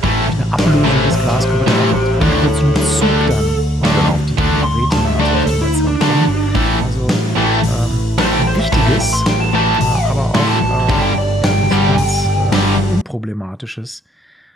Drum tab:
HH |o---o---o---o---|o---o---o---o---|o---o---o---o---|o---o---o---o---|
SD |----o----o--o---|----o-------o---|----o-------o---|----o-------o---|
BD |o---------------|o---------------|o---------------|o---------------|

HH |o---o---o---o---|o---o---o---o---|
SD |----o-------o---|----o-------o---|
BD |o---------------|o---------------|